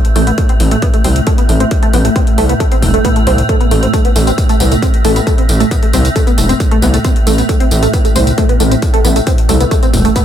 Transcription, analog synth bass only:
0.16 0.32 A1 medium
0.60 0.76 A1 loud
1.05 1.21 C2 medium
1.49 1.65 A1 medium
1.94 2.09 A1 medium
2.38 2.54 C2 medium
2.82 2.98 E1 medium
3.27 3.43 C2 loud
3.71 3.87 A1 medium
4.16 4.32 A1 loud
4.60 4.76 C2 medium
5.05 5.20 A1 medium
5.49 5.65 A1 medium
5.93 6.09 C2 loud
6.38 6.54 E1 medium
6.82 6.98 C2 loud
7.27 7.43 A1 medium
7.71 7.87 A1 loud
8.16 8.32 C2 medium
8.60 8.76 A1 medium
9.05 9.20 A1 medium
9.49 9.65 C2 medium
9.94 10.09 E1 medium

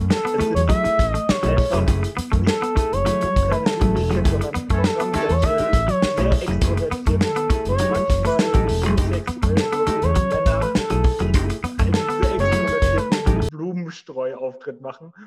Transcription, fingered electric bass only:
0.41 muted fingered electric bass stroke soft
0.56 0.68 E2 medium
0.86 muted fingered electric bass stroke soft
1.00 1.14 A1 medium
1.30 muted fingered electric bass stroke soft
1.45 1.57 B1 medium
1.74 1.86 F1 medium
1.88 2.02 F#1 loud
2.18 muted fingered electric bass stroke soft
2.33 2.46 F#2 medium
2.77 muted fingered electric bass stroke soft
2.94 3.06 F#1 medium
3.24 muted fingered electric bass stroke soft
3.36 3.50 F#1 medium
3.82 3.94 A1 medium
3.96 4.12 E1 medium
4.12 4.24 F1 medium
4.25 4.39 F#1 loud
4.56 muted fingered electric bass stroke soft
4.71 4.83 F#2 medium
5.16 muted fingered electric bass stroke soft
5.30 5.43 E2 medium
5.60 muted fingered electric bass stroke soft
5.74 5.88 A1 medium
6.04 muted fingered electric bass stroke soft
6.19 6.31 B1 medium
6.49 6.61 F1 medium
6.62 6.76 F#1 loud
6.92 muted fingered electric bass stroke soft
7.07 7.20 F#2 medium
7.50 muted fingered electric bass stroke soft
7.66 7.79 F#1 medium
7.96 muted fingered electric bass stroke soft
8.10 8.24 F#1 medium
8.55 8.67 A1 medium
8.70 8.86 E1 medium
8.86 8.98 F1 medium
8.98 9.12 F#1 medium
9.29 muted fingered electric bass stroke soft
9.44 9.56 F#2 medium
9.88 muted fingered electric bass stroke soft
10.04 10.16 E2 loud
10.34 muted fingered electric bass stroke soft
10.46 10.60 A1 medium
10.77 muted fingered electric bass stroke soft
10.92 11.04 B1 medium
11.21 11.35 F1 medium
11.35 11.49 F#1 loud
11.64 muted fingered electric bass stroke soft
11.79 11.92 F#2 medium
12.23 muted fingered electric bass stroke soft
12.38 12.51 F#1 loud
12.68 muted fingered electric bass stroke soft
12.82 12.96 F#1 medium
13.28 13.40 A1 medium
13.41 13.49 E1 medium

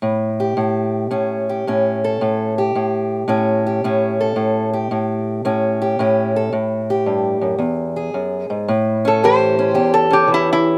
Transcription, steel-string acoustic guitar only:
0.02 0.56 A2 medium
0.40 1.49 G4 soft
0.57 1.10 A2 medium
1.11 1.67 A2 medium
1.11 1.68 C#4 medium
1.49 2.04 G4 soft
1.67 2.21 A2 medium
1.67 2.61 C#4 soft
2.04 2.58 A4 medium
2.21 2.75 A2 medium
2.58 3.66 G4 soft
2.75 3.27 A2 medium
3.28 3.84 A2 medium
3.28 3.84 C#4 medium
3.67 4.20 G4 soft
3.84 4.35 A2 medium
3.84 4.76 C#4 medium
4.21 4.73 A4 medium
4.36 4.90 A2 medium
4.73 5.80 G4 medium
4.91 5.44 A2 medium
5.45 5.98 A2 medium
5.45 5.99 C#4 medium
5.82 6.35 G4 medium
5.99 6.51 A2 medium
5.99 6.52 C#4 medium
6.36 6.51 A4 soft
6.53 7.60 A2 medium
6.90 7.59 G4 soft
7.06 7.41 G2 soft
7.41 7.58 F#2 medium
7.58 8.13 E2 medium
7.96 8.66 G#4 soft
8.14 8.50 F#2 medium
8.50 8.68 G#2 medium
8.68 9.76 A2 medium
9.05 9.58 C#4 medium
9.23 10.26 E3 medium
9.23 9.74 G4 medium
9.59 10.09 C#4 medium
9.74 10.78 E2 medium
9.74 10.78 G4 medium
10.11 10.78 C#4 soft
10.27 10.78 E3 medium

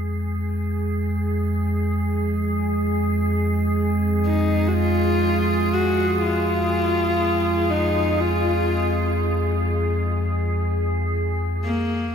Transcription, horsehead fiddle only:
4.26 4.69 D#4 medium
4.68 4.75 F#4 medium
4.74 5.75 F4 loud
5.73 6.22 F#4 medium
6.22 7.72 F4 loud
7.70 8.21 D#4 medium
8.20 9.18 F4 medium
11.66 12.15 A#3 loud

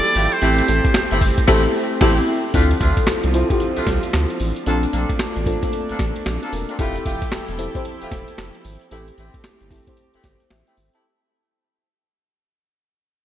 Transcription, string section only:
0.00 0.40 F3 medium
0.00 0.40 E4 medium
0.00 2.50 G4 medium
0.00 0.39 A4 loud
0.41 2.52 A3 medium
0.41 2.52 C4 medium
2.54 4.64 D3 medium
2.54 4.64 F3 medium
2.54 4.64 C4 medium
4.67 6.77 A3 medium
4.67 6.77 A#3 medium
4.67 6.77 D4 medium
6.79 8.89 F3 medium
6.79 8.89 E4 medium
6.79 8.89 G4 medium
6.79 8.89 A4 medium
8.91 11.01 A3 medium
8.91 11.01 C4 medium
8.91 11.01 G4 medium

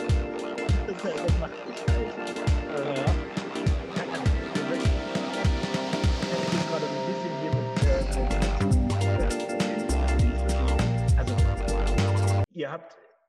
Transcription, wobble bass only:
0.09 0.38 G1 medium
0.39 0.67 C2 loud
0.69 1.27 G1 medium
1.28 1.86 A#1 loud
1.88 2.16 A#1 medium
2.17 2.33 A#1 loud
2.35 2.92 F1 loud
2.95 3.05 A#1 loud
3.07 3.64 C2 loud
3.66 4.24 E2 loud
4.26 4.54 E2 medium
4.55 4.83 C2 loud
4.85 5.13 C2 medium
5.15 5.43 E2 loud
5.44 6.02 C2 loud
6.03 6.61 E2 medium
7.82 8.28 G1 medium
8.30 8.57 G1 medium
8.90 9.16 G2 loud
9.19 9.29 G1 loud
9.89 10.77 C2 loud
11.27 11.54 G2 loud
11.57 11.66 G1 loud
11.68 11.96 G1 loud
11.97 12.43 G2 medium

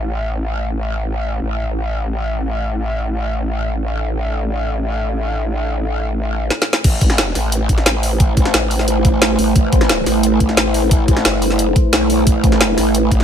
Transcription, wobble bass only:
0.00 1.40 A1 medium
1.42 6.50 A1 medium
6.84 7.34 A1 loud
7.35 7.68 A1 loud
7.69 8.52 A1 loud
8.54 9.37 A1 loud
9.39 9.54 A1 loud
9.56 10.05 A1 loud
10.06 10.39 A1 loud
10.40 11.24 A1 medium
11.25 11.75 G1 loud
11.93 12.25 B1 loud
12.27 12.76 A1 loud
12.78 13.10 A1 loud
13.11 13.23 A1 loud

